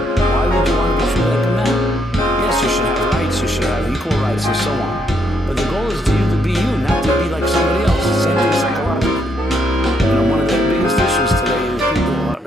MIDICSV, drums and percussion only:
0, 0, Header, 1, 2, 480
1, 0, Start_track
1, 0, Key_signature, -4, "minor"
1, 0, Tempo, 490998
1, 1132, Time_signature, 4, 2, 24, 8
1, 12065, End_track
2, 0, Start_track
2, 0, Title_t, "Drums"
2, 162, Note_on_c, 9, 51, 57
2, 167, Note_on_c, 9, 36, 33
2, 259, Note_off_c, 9, 51, 0
2, 265, Note_off_c, 9, 36, 0
2, 642, Note_on_c, 9, 44, 52
2, 642, Note_on_c, 9, 51, 67
2, 740, Note_off_c, 9, 44, 0
2, 740, Note_off_c, 9, 51, 0
2, 971, Note_on_c, 9, 51, 46
2, 976, Note_on_c, 9, 38, 40
2, 1069, Note_off_c, 9, 51, 0
2, 1073, Note_off_c, 9, 38, 0
2, 1131, Note_on_c, 9, 51, 55
2, 1133, Note_on_c, 9, 36, 33
2, 1229, Note_off_c, 9, 51, 0
2, 1231, Note_off_c, 9, 36, 0
2, 1617, Note_on_c, 9, 44, 50
2, 1617, Note_on_c, 9, 51, 68
2, 1714, Note_off_c, 9, 44, 0
2, 1714, Note_off_c, 9, 51, 0
2, 2090, Note_on_c, 9, 51, 54
2, 2096, Note_on_c, 9, 36, 32
2, 2187, Note_off_c, 9, 51, 0
2, 2194, Note_off_c, 9, 36, 0
2, 2566, Note_on_c, 9, 44, 58
2, 2566, Note_on_c, 9, 51, 63
2, 2663, Note_off_c, 9, 44, 0
2, 2663, Note_off_c, 9, 51, 0
2, 2894, Note_on_c, 9, 51, 48
2, 2992, Note_off_c, 9, 51, 0
2, 3047, Note_on_c, 9, 51, 59
2, 3056, Note_on_c, 9, 36, 32
2, 3144, Note_off_c, 9, 51, 0
2, 3154, Note_off_c, 9, 36, 0
2, 3535, Note_on_c, 9, 44, 59
2, 3535, Note_on_c, 9, 51, 67
2, 3633, Note_off_c, 9, 44, 0
2, 3633, Note_off_c, 9, 51, 0
2, 3859, Note_on_c, 9, 51, 45
2, 3957, Note_off_c, 9, 51, 0
2, 4016, Note_on_c, 9, 36, 34
2, 4016, Note_on_c, 9, 51, 60
2, 4114, Note_off_c, 9, 36, 0
2, 4114, Note_off_c, 9, 51, 0
2, 4489, Note_on_c, 9, 44, 49
2, 4489, Note_on_c, 9, 51, 61
2, 4587, Note_off_c, 9, 44, 0
2, 4587, Note_off_c, 9, 51, 0
2, 4967, Note_on_c, 9, 51, 55
2, 4972, Note_on_c, 9, 36, 34
2, 5065, Note_off_c, 9, 51, 0
2, 5070, Note_off_c, 9, 36, 0
2, 5446, Note_on_c, 9, 44, 61
2, 5446, Note_on_c, 9, 51, 68
2, 5544, Note_off_c, 9, 44, 0
2, 5544, Note_off_c, 9, 51, 0
2, 5769, Note_on_c, 9, 51, 45
2, 5867, Note_off_c, 9, 51, 0
2, 5923, Note_on_c, 9, 51, 63
2, 5931, Note_on_c, 9, 36, 34
2, 6021, Note_off_c, 9, 51, 0
2, 6028, Note_off_c, 9, 36, 0
2, 6401, Note_on_c, 9, 44, 53
2, 6401, Note_on_c, 9, 51, 60
2, 6499, Note_off_c, 9, 44, 0
2, 6499, Note_off_c, 9, 51, 0
2, 6727, Note_on_c, 9, 51, 46
2, 6734, Note_on_c, 9, 36, 53
2, 6825, Note_off_c, 9, 51, 0
2, 6832, Note_off_c, 9, 36, 0
2, 6881, Note_on_c, 9, 51, 60
2, 6889, Note_on_c, 9, 36, 31
2, 6979, Note_off_c, 9, 51, 0
2, 6987, Note_off_c, 9, 36, 0
2, 7366, Note_on_c, 9, 44, 59
2, 7366, Note_on_c, 9, 51, 67
2, 7464, Note_off_c, 9, 44, 0
2, 7464, Note_off_c, 9, 51, 0
2, 7697, Note_on_c, 9, 49, 75
2, 7699, Note_on_c, 9, 36, 81
2, 7795, Note_off_c, 9, 49, 0
2, 7796, Note_off_c, 9, 36, 0
2, 8183, Note_on_c, 9, 38, 40
2, 8280, Note_off_c, 9, 38, 0
2, 8328, Note_on_c, 9, 44, 60
2, 8328, Note_on_c, 9, 51, 63
2, 8425, Note_off_c, 9, 44, 0
2, 8425, Note_off_c, 9, 51, 0
2, 8811, Note_on_c, 9, 51, 58
2, 8816, Note_on_c, 9, 36, 34
2, 8909, Note_off_c, 9, 51, 0
2, 8914, Note_off_c, 9, 36, 0
2, 9293, Note_on_c, 9, 44, 63
2, 9293, Note_on_c, 9, 51, 67
2, 9391, Note_off_c, 9, 44, 0
2, 9391, Note_off_c, 9, 51, 0
2, 9617, Note_on_c, 9, 51, 48
2, 9622, Note_on_c, 9, 38, 40
2, 9715, Note_off_c, 9, 51, 0
2, 9720, Note_off_c, 9, 38, 0
2, 9773, Note_on_c, 9, 51, 55
2, 9776, Note_on_c, 9, 36, 32
2, 9870, Note_off_c, 9, 51, 0
2, 9874, Note_off_c, 9, 36, 0
2, 10250, Note_on_c, 9, 44, 55
2, 10250, Note_on_c, 9, 51, 62
2, 10348, Note_off_c, 9, 44, 0
2, 10348, Note_off_c, 9, 51, 0
2, 10734, Note_on_c, 9, 36, 33
2, 10734, Note_on_c, 9, 51, 68
2, 10832, Note_off_c, 9, 36, 0
2, 10832, Note_off_c, 9, 51, 0
2, 11057, Note_on_c, 9, 36, 55
2, 11155, Note_off_c, 9, 36, 0
2, 11203, Note_on_c, 9, 44, 51
2, 11203, Note_on_c, 9, 51, 69
2, 11300, Note_off_c, 9, 44, 0
2, 11300, Note_off_c, 9, 51, 0
2, 11525, Note_on_c, 9, 51, 45
2, 11623, Note_off_c, 9, 51, 0
2, 11686, Note_on_c, 9, 51, 60
2, 11691, Note_on_c, 9, 36, 33
2, 11784, Note_off_c, 9, 51, 0
2, 11788, Note_off_c, 9, 36, 0
2, 12065, End_track
0, 0, End_of_file